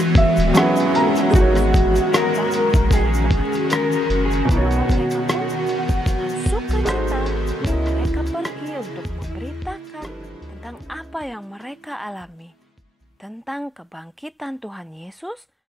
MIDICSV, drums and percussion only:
0, 0, Header, 1, 2, 480
1, 0, Start_track
1, 0, Tempo, 789474
1, 812, Time_signature, 4, 2, 24, 8
1, 8917, End_track
2, 0, Start_track
2, 0, Title_t, "Drums"
2, 92, Note_on_c, 9, 36, 89
2, 97, Note_on_c, 9, 42, 60
2, 153, Note_off_c, 9, 36, 0
2, 157, Note_off_c, 9, 42, 0
2, 222, Note_on_c, 9, 82, 48
2, 242, Note_on_c, 9, 42, 50
2, 283, Note_off_c, 9, 82, 0
2, 303, Note_off_c, 9, 42, 0
2, 332, Note_on_c, 9, 42, 72
2, 333, Note_on_c, 9, 82, 67
2, 349, Note_on_c, 9, 37, 116
2, 393, Note_off_c, 9, 42, 0
2, 394, Note_off_c, 9, 82, 0
2, 410, Note_off_c, 9, 37, 0
2, 463, Note_on_c, 9, 82, 51
2, 486, Note_on_c, 9, 42, 36
2, 524, Note_off_c, 9, 82, 0
2, 546, Note_off_c, 9, 42, 0
2, 578, Note_on_c, 9, 42, 61
2, 638, Note_off_c, 9, 42, 0
2, 704, Note_on_c, 9, 82, 48
2, 715, Note_on_c, 9, 42, 45
2, 764, Note_off_c, 9, 82, 0
2, 775, Note_off_c, 9, 42, 0
2, 813, Note_on_c, 9, 36, 109
2, 822, Note_on_c, 9, 42, 80
2, 822, Note_on_c, 9, 82, 66
2, 874, Note_off_c, 9, 36, 0
2, 883, Note_off_c, 9, 42, 0
2, 883, Note_off_c, 9, 82, 0
2, 944, Note_on_c, 9, 42, 38
2, 952, Note_on_c, 9, 37, 35
2, 953, Note_on_c, 9, 82, 44
2, 1005, Note_off_c, 9, 42, 0
2, 1012, Note_off_c, 9, 37, 0
2, 1013, Note_off_c, 9, 82, 0
2, 1058, Note_on_c, 9, 82, 41
2, 1059, Note_on_c, 9, 36, 80
2, 1071, Note_on_c, 9, 42, 61
2, 1119, Note_off_c, 9, 82, 0
2, 1120, Note_off_c, 9, 36, 0
2, 1132, Note_off_c, 9, 42, 0
2, 1189, Note_on_c, 9, 82, 48
2, 1190, Note_on_c, 9, 42, 43
2, 1250, Note_off_c, 9, 82, 0
2, 1251, Note_off_c, 9, 42, 0
2, 1300, Note_on_c, 9, 82, 68
2, 1301, Note_on_c, 9, 42, 73
2, 1303, Note_on_c, 9, 37, 95
2, 1361, Note_off_c, 9, 82, 0
2, 1362, Note_off_c, 9, 42, 0
2, 1364, Note_off_c, 9, 37, 0
2, 1425, Note_on_c, 9, 82, 45
2, 1485, Note_off_c, 9, 82, 0
2, 1528, Note_on_c, 9, 82, 49
2, 1542, Note_on_c, 9, 42, 63
2, 1589, Note_off_c, 9, 82, 0
2, 1603, Note_off_c, 9, 42, 0
2, 1665, Note_on_c, 9, 36, 86
2, 1666, Note_on_c, 9, 82, 55
2, 1674, Note_on_c, 9, 42, 40
2, 1726, Note_off_c, 9, 36, 0
2, 1727, Note_off_c, 9, 82, 0
2, 1735, Note_off_c, 9, 42, 0
2, 1768, Note_on_c, 9, 36, 82
2, 1773, Note_on_c, 9, 82, 61
2, 1778, Note_on_c, 9, 42, 86
2, 1829, Note_off_c, 9, 36, 0
2, 1834, Note_off_c, 9, 82, 0
2, 1839, Note_off_c, 9, 42, 0
2, 1909, Note_on_c, 9, 82, 55
2, 1970, Note_off_c, 9, 82, 0
2, 2010, Note_on_c, 9, 36, 89
2, 2015, Note_on_c, 9, 42, 57
2, 2071, Note_off_c, 9, 36, 0
2, 2076, Note_off_c, 9, 42, 0
2, 2144, Note_on_c, 9, 82, 49
2, 2160, Note_on_c, 9, 42, 51
2, 2205, Note_off_c, 9, 82, 0
2, 2221, Note_off_c, 9, 42, 0
2, 2250, Note_on_c, 9, 42, 79
2, 2257, Note_on_c, 9, 82, 70
2, 2267, Note_on_c, 9, 37, 117
2, 2311, Note_off_c, 9, 42, 0
2, 2318, Note_off_c, 9, 82, 0
2, 2328, Note_off_c, 9, 37, 0
2, 2383, Note_on_c, 9, 82, 49
2, 2443, Note_off_c, 9, 82, 0
2, 2495, Note_on_c, 9, 42, 60
2, 2555, Note_off_c, 9, 42, 0
2, 2621, Note_on_c, 9, 82, 41
2, 2633, Note_on_c, 9, 42, 41
2, 2681, Note_off_c, 9, 82, 0
2, 2694, Note_off_c, 9, 42, 0
2, 2730, Note_on_c, 9, 36, 118
2, 2739, Note_on_c, 9, 82, 75
2, 2740, Note_on_c, 9, 42, 77
2, 2791, Note_off_c, 9, 36, 0
2, 2799, Note_off_c, 9, 82, 0
2, 2801, Note_off_c, 9, 42, 0
2, 2862, Note_on_c, 9, 42, 34
2, 2868, Note_on_c, 9, 82, 43
2, 2923, Note_off_c, 9, 42, 0
2, 2929, Note_off_c, 9, 82, 0
2, 2974, Note_on_c, 9, 82, 42
2, 2976, Note_on_c, 9, 36, 79
2, 2987, Note_on_c, 9, 42, 64
2, 3035, Note_off_c, 9, 82, 0
2, 3037, Note_off_c, 9, 36, 0
2, 3048, Note_off_c, 9, 42, 0
2, 3104, Note_on_c, 9, 82, 53
2, 3107, Note_on_c, 9, 42, 41
2, 3165, Note_off_c, 9, 82, 0
2, 3168, Note_off_c, 9, 42, 0
2, 3216, Note_on_c, 9, 82, 67
2, 3217, Note_on_c, 9, 42, 71
2, 3219, Note_on_c, 9, 37, 102
2, 3277, Note_off_c, 9, 82, 0
2, 3278, Note_off_c, 9, 42, 0
2, 3280, Note_off_c, 9, 37, 0
2, 3340, Note_on_c, 9, 82, 48
2, 3401, Note_off_c, 9, 82, 0
2, 3444, Note_on_c, 9, 82, 47
2, 3460, Note_on_c, 9, 42, 61
2, 3505, Note_off_c, 9, 82, 0
2, 3521, Note_off_c, 9, 42, 0
2, 3581, Note_on_c, 9, 82, 50
2, 3582, Note_on_c, 9, 36, 88
2, 3591, Note_on_c, 9, 42, 41
2, 3642, Note_off_c, 9, 82, 0
2, 3643, Note_off_c, 9, 36, 0
2, 3652, Note_off_c, 9, 42, 0
2, 3686, Note_on_c, 9, 36, 94
2, 3688, Note_on_c, 9, 82, 62
2, 3695, Note_on_c, 9, 42, 90
2, 3747, Note_off_c, 9, 36, 0
2, 3749, Note_off_c, 9, 82, 0
2, 3756, Note_off_c, 9, 42, 0
2, 3826, Note_on_c, 9, 82, 51
2, 3886, Note_off_c, 9, 82, 0
2, 3929, Note_on_c, 9, 36, 102
2, 3932, Note_on_c, 9, 42, 55
2, 3989, Note_off_c, 9, 36, 0
2, 3993, Note_off_c, 9, 42, 0
2, 4064, Note_on_c, 9, 82, 47
2, 4079, Note_on_c, 9, 42, 47
2, 4125, Note_off_c, 9, 82, 0
2, 4140, Note_off_c, 9, 42, 0
2, 4170, Note_on_c, 9, 42, 87
2, 4175, Note_on_c, 9, 82, 67
2, 4187, Note_on_c, 9, 37, 118
2, 4231, Note_off_c, 9, 42, 0
2, 4236, Note_off_c, 9, 82, 0
2, 4248, Note_off_c, 9, 37, 0
2, 4302, Note_on_c, 9, 82, 50
2, 4363, Note_off_c, 9, 82, 0
2, 4415, Note_on_c, 9, 42, 65
2, 4476, Note_off_c, 9, 42, 0
2, 4541, Note_on_c, 9, 82, 49
2, 4551, Note_on_c, 9, 42, 46
2, 4602, Note_off_c, 9, 82, 0
2, 4612, Note_off_c, 9, 42, 0
2, 4649, Note_on_c, 9, 36, 113
2, 4656, Note_on_c, 9, 42, 75
2, 4660, Note_on_c, 9, 82, 71
2, 4709, Note_off_c, 9, 36, 0
2, 4717, Note_off_c, 9, 42, 0
2, 4721, Note_off_c, 9, 82, 0
2, 4778, Note_on_c, 9, 42, 36
2, 4785, Note_on_c, 9, 37, 36
2, 4790, Note_on_c, 9, 82, 46
2, 4838, Note_off_c, 9, 42, 0
2, 4846, Note_off_c, 9, 37, 0
2, 4850, Note_off_c, 9, 82, 0
2, 4893, Note_on_c, 9, 82, 42
2, 4896, Note_on_c, 9, 36, 88
2, 4907, Note_on_c, 9, 42, 59
2, 4954, Note_off_c, 9, 82, 0
2, 4956, Note_off_c, 9, 36, 0
2, 4968, Note_off_c, 9, 42, 0
2, 5024, Note_on_c, 9, 82, 52
2, 5025, Note_on_c, 9, 42, 46
2, 5085, Note_off_c, 9, 82, 0
2, 5086, Note_off_c, 9, 42, 0
2, 5135, Note_on_c, 9, 82, 61
2, 5137, Note_on_c, 9, 42, 68
2, 5139, Note_on_c, 9, 37, 104
2, 5196, Note_off_c, 9, 82, 0
2, 5197, Note_off_c, 9, 42, 0
2, 5199, Note_off_c, 9, 37, 0
2, 5264, Note_on_c, 9, 82, 46
2, 5325, Note_off_c, 9, 82, 0
2, 5365, Note_on_c, 9, 82, 52
2, 5380, Note_on_c, 9, 42, 58
2, 5426, Note_off_c, 9, 82, 0
2, 5441, Note_off_c, 9, 42, 0
2, 5503, Note_on_c, 9, 36, 99
2, 5504, Note_on_c, 9, 82, 51
2, 5511, Note_on_c, 9, 42, 41
2, 5563, Note_off_c, 9, 36, 0
2, 5565, Note_off_c, 9, 82, 0
2, 5572, Note_off_c, 9, 42, 0
2, 5606, Note_on_c, 9, 36, 95
2, 5606, Note_on_c, 9, 82, 69
2, 5617, Note_on_c, 9, 42, 87
2, 5667, Note_off_c, 9, 36, 0
2, 5667, Note_off_c, 9, 82, 0
2, 5678, Note_off_c, 9, 42, 0
2, 5749, Note_on_c, 9, 82, 56
2, 5810, Note_off_c, 9, 82, 0
2, 5850, Note_on_c, 9, 36, 90
2, 5854, Note_on_c, 9, 42, 55
2, 5910, Note_off_c, 9, 36, 0
2, 5915, Note_off_c, 9, 42, 0
2, 5985, Note_on_c, 9, 82, 45
2, 6001, Note_on_c, 9, 42, 53
2, 6046, Note_off_c, 9, 82, 0
2, 6062, Note_off_c, 9, 42, 0
2, 6092, Note_on_c, 9, 42, 86
2, 6096, Note_on_c, 9, 82, 75
2, 6109, Note_on_c, 9, 37, 118
2, 6153, Note_off_c, 9, 42, 0
2, 6157, Note_off_c, 9, 82, 0
2, 6169, Note_off_c, 9, 37, 0
2, 6224, Note_on_c, 9, 82, 47
2, 6285, Note_off_c, 9, 82, 0
2, 6337, Note_on_c, 9, 42, 58
2, 6398, Note_off_c, 9, 42, 0
2, 6460, Note_on_c, 9, 82, 46
2, 6474, Note_on_c, 9, 42, 44
2, 6521, Note_off_c, 9, 82, 0
2, 6535, Note_off_c, 9, 42, 0
2, 6569, Note_on_c, 9, 36, 117
2, 6579, Note_on_c, 9, 42, 81
2, 6579, Note_on_c, 9, 82, 65
2, 6630, Note_off_c, 9, 36, 0
2, 6640, Note_off_c, 9, 42, 0
2, 6640, Note_off_c, 9, 82, 0
2, 6700, Note_on_c, 9, 42, 35
2, 6708, Note_on_c, 9, 37, 35
2, 6708, Note_on_c, 9, 82, 44
2, 6761, Note_off_c, 9, 42, 0
2, 6768, Note_off_c, 9, 37, 0
2, 6769, Note_off_c, 9, 82, 0
2, 6813, Note_on_c, 9, 82, 41
2, 6816, Note_on_c, 9, 36, 90
2, 6826, Note_on_c, 9, 42, 62
2, 6873, Note_off_c, 9, 82, 0
2, 6877, Note_off_c, 9, 36, 0
2, 6887, Note_off_c, 9, 42, 0
2, 6943, Note_on_c, 9, 82, 49
2, 6946, Note_on_c, 9, 42, 48
2, 7004, Note_off_c, 9, 82, 0
2, 7007, Note_off_c, 9, 42, 0
2, 7055, Note_on_c, 9, 42, 67
2, 7055, Note_on_c, 9, 82, 72
2, 7057, Note_on_c, 9, 37, 102
2, 7116, Note_off_c, 9, 42, 0
2, 7116, Note_off_c, 9, 82, 0
2, 7118, Note_off_c, 9, 37, 0
2, 7180, Note_on_c, 9, 82, 45
2, 7240, Note_off_c, 9, 82, 0
2, 7285, Note_on_c, 9, 82, 49
2, 7298, Note_on_c, 9, 42, 58
2, 7345, Note_off_c, 9, 82, 0
2, 7359, Note_off_c, 9, 42, 0
2, 7420, Note_on_c, 9, 82, 51
2, 7422, Note_on_c, 9, 36, 96
2, 7431, Note_on_c, 9, 42, 45
2, 7481, Note_off_c, 9, 82, 0
2, 7483, Note_off_c, 9, 36, 0
2, 7492, Note_off_c, 9, 42, 0
2, 7525, Note_on_c, 9, 82, 63
2, 7533, Note_on_c, 9, 42, 81
2, 7586, Note_off_c, 9, 82, 0
2, 7594, Note_off_c, 9, 42, 0
2, 7664, Note_on_c, 9, 82, 57
2, 7671, Note_on_c, 9, 37, 35
2, 7725, Note_off_c, 9, 82, 0
2, 7732, Note_off_c, 9, 37, 0
2, 7768, Note_on_c, 9, 36, 91
2, 7769, Note_on_c, 9, 82, 44
2, 7771, Note_on_c, 9, 42, 56
2, 7829, Note_off_c, 9, 36, 0
2, 7830, Note_off_c, 9, 82, 0
2, 7831, Note_off_c, 9, 42, 0
2, 7902, Note_on_c, 9, 82, 45
2, 7918, Note_on_c, 9, 42, 47
2, 7962, Note_off_c, 9, 82, 0
2, 7978, Note_off_c, 9, 42, 0
2, 8917, End_track
0, 0, End_of_file